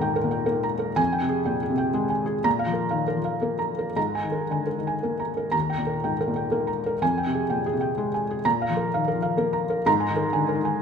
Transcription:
Already playing: D#2 A#2 A#4 A#5
0.00 G#2 G5
0.16 A#4
0.24 A#2
0.31 G5
0.46 A#3 A#4
0.63 A#5
0.79 A#4
0.96 F2 G#5
1.12 G5
1.21 C3
1.29 G#4
1.45 A#2 G5
1.63 G#4
1.70 C3
1.78 G5
1.94 G#3 G#4
2.10 G#5
2.26 G#4
2.44 A#2 A#5
2.59 F5
2.66 F3
2.73 A#4
2.91 D#3 F5
3.08 A#4
3.17 F3
3.25 F5
3.41 A#3 A#4
3.59 A#5
3.79 A#4
3.96 G#2 A#5
4.15 G#5
4.24 D#3
4.32 A#4
4.50 D3 G#5
4.67 A#4
4.79 D#3
4.87 G#5
5.03 A#3 A#4
5.20 A#5
5.37 A#4
5.52 D#2 A#5
5.70 G5
5.78 A#2
5.87 A#4
6.04 G#2 G5
6.21 A#4
6.28 A#2
6.36 G5
6.51 A#3 A#4
6.67 A#5
6.86 A#4
7.02 F2 G#5
7.18 G5
7.26 C3
7.34 G#4
7.50 A#2 G5
7.66 G#4
7.73 C3
7.81 G5
7.98 G#3 G#4
8.14 G#5
8.30 G#4
8.45 A#2 A#5
8.62 F5
8.69 F3
8.77 A#4
8.94 D#3 F5
9.08 A#4
9.15 F3
9.22 F5
9.37 A#3 A#4
9.53 A#5
9.70 A#4
9.86 G#2 A#5
10.00 G#5
10.10 D#3
10.16 A#4
10.33 D3 G#5
10.49 A#4
10.55 D#3
10.65 G#5

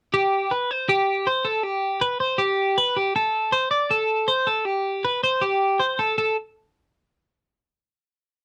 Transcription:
0.14 G4
0.51 B4
0.71 C5
0.89 G4
1.27 C5
1.45 A4
1.63 G4
2.01 B4
2.20 C5
2.38 G4
2.78 B4
2.97 G4
3.16 A4
3.52 C5
3.71 D5
3.91 A4
4.28 C5
4.47 A4
4.65 G4
5.05 B4
5.24 C5
5.42 G4
5.80 C5
5.99 A4
6.18 A4

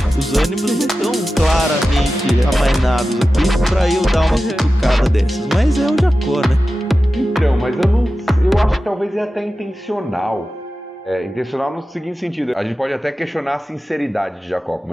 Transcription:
Already playing: G#3 D#4 F4 G#4 C5 F5
0.12 closed hi-hat, shaker
0.21 open hi-hat
0.35 F1, closed hi-hat, shaker
0.44 closed hi-hat, shaker
0.58 open hi-hat, shaker
0.67 open hi-hat
0.81 closed hi-hat, shaker
0.90 clap, closed hi-hat, shaker
1.04 closed hi-hat, shaker
1.14 open hi-hat
1.27 closed hi-hat, shaker
1.37 F1 G3 G#3 F4, kick, closed hi-hat, crash, downlifter
1.50 closed hi-hat
1.60 open hi-hat
1.82 F1, kick, clap, closed hi-hat
1.91 C5
1.96 F5 G#5, closed hi-hat
2.06 F5, open hi-hat
2.19 closed hi-hat
2.29 kick, closed hi-hat
2.42 closed hi-hat
2.52 F1 D#5, open hi-hat
2.65 closed hi-hat
2.75 kick, clap, closed hi-hat
2.98 open hi-hat
3.12 closed hi-hat
3.21 kick, closed hi-hat
3.35 F1, closed hi-hat
3.44 open hi-hat
3.58 F1
3.67 kick, clap, closed hi-hat
3.81 G#5, closed hi-hat
3.91 open hi-hat
4.04 F1, closed hi-hat
4.14 F1, kick, closed hi-hat
4.27 open hi-hat
4.37 open hi-hat
4.50 closed hi-hat
4.59 kick, clap, closed hi-hat
4.83 G1, open hi-hat
4.96 closed hi-hat
5.06 G#4, kick, closed hi-hat
5.19 closed hi-hat
5.29 open hi-hat
5.52 kick, clap, closed hi-hat
5.65 closed hi-hat
5.75 open hi-hat
5.88 closed hi-hat
5.98 kick, closed hi-hat
6.11 closed hi-hat
6.21 open hi-hat
6.35 closed hi-hat
6.44 kick, clap, closed hi-hat
6.68 open hi-hat
6.81 closed hi-hat
6.91 kick, closed hi-hat
7.04 closed hi-hat
7.14 open hi-hat
7.36 kick, clap, closed hi-hat
7.50 closed hi-hat
7.60 open hi-hat
7.73 closed hi-hat
7.83 kick, closed hi-hat
7.96 open hi-hat
8.06 open hi-hat
8.19 closed hi-hat
8.29 kick, clap, closed hi-hat
8.52 F1 F4 C5 G5 G#5, kick
8.60 C5
8.90 G5

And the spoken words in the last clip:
Os ânimos não estão claramente amainados aqui pra eu dar uma cutucada dessas. Mas é o Jacó, né? Então, mas eu não. Eu acho que talvez é até intencional. É, intencional no seguinte sentido: a gente pode até questionar a sinceridade de Jacó, como